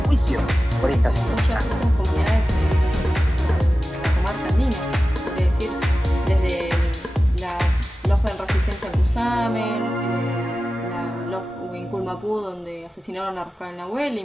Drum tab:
CC |----------------|----------------|----------------|----------------|
RD |x-x-x-x-x-x-x-x-|x-x-x-x-x-x-x-x-|x-x-x-x-x-x-x-x-|x-x-x-x-x-x-x-x-|
HH |xxoxxxoxxxoxxxox|xxoxxxoxxxoxxxox|xxoxxxoxxxoxxxox|xxoxxxoxxxoxxxox|
TB |x-xxx-xxxxxxx-xx|x-xxx-xxxxxxx-xx|x-xxx-xxxxxxx-xx|x-xxx-xxxxxxx-xx|
CP |---xx-------x---|----x-------x---|---xx-------x---|----x-------x---|
SD |--------------rr|-----------r---r|--------------rr|-----------r---r|
BD |o---o---o---o---|o---o-o-o---o---|o---o---o---o---|o---o-o-o---o---|

CC |----------------|x---------------|----------------|
RD |x-x-x-x-x-x-x-x-|----------------|----------------|
HH |xxoxxxoxxxoxxxox|----------------|----------------|
TB |x-xxx-xxxxxxxxxx|----------------|----------------|
CP |---xx-------x---|----------------|----------------|
SD |----------r---rr|----------------|----------------|
BD |o---o---o---o---|o---------------|----------------|